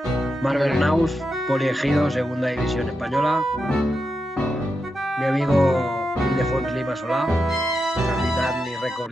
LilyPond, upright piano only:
\new Staff \with { instrumentName = "Upright piano" } { \clef bass \time 4/4 \key e \minor \tempo 4 = 133 <b,, b, dis fis b fis'>8 r4 <fis,, fis, dis fis b fis'>8 <b,, b, dis fis b fis'>8 r4. | <fis,, fis, dis fis b fis'>8 r4 <b,, b, dis fis b fis'>8 <e, e g b g'>8 r4 r32 b,,32 c,32 cis,32 | <d, d a c' fis'>8 r4 <a,, a, d a c' fis'>8 <g,, g, d g b g'>8 r4. | <fis, cis fis ais fis'>8 r4 <cis, cis fis ais fis'>8 <b,, b, dis fis b fis'>8 r4. |
<e, e g b g'>8 r4 <b,, b, e g b g'>8 <e, e g b g'>8 r4. | }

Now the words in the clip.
Marvel Naus, poliegido, segunda división española. Mi amigo Ildefons Lima Solá, capitán y récord